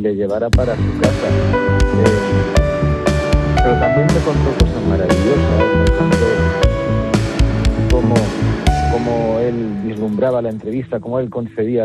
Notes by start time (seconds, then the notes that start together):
0.53 G1 B3 D4 G4, kick
0.79 G1
1.02 G1 C#5, snare
1.29 G1
1.42 G1
1.53 B4
1.68 G1
1.80 kick
1.93 G2
2.04 G1 B4, snare
2.31 G1
2.55 D2 D3 D4 F#4 A4 D5, kick
2.82 D2
3.06 D2 D5, snare
3.33 D2, kick
3.46 D2
3.57 F#5, kick
3.71 D2
3.82 E5
3.96 D3
4.09 D2, snare
4.34 D2
4.60 E2 E3 E4 G4 B4, kick
4.85 E2
5.09 E2 C#5, snare
5.36 E2
5.49 E2
5.60 B4
5.74 E2
5.87 kick
6.00 E3
6.11 E2 B4, snare
6.38 E2
6.62 A1 A3 C#4 C#5, kick
6.89 A1
7.14 A1, snare
7.39 A1, kick
7.52 A1
7.65 kick
7.78 A1
7.90 kick
8.03 A2
8.16 A1, snare
8.41 A1
8.67 D2 D3 D4 F#4 A4 F#5, kick, crash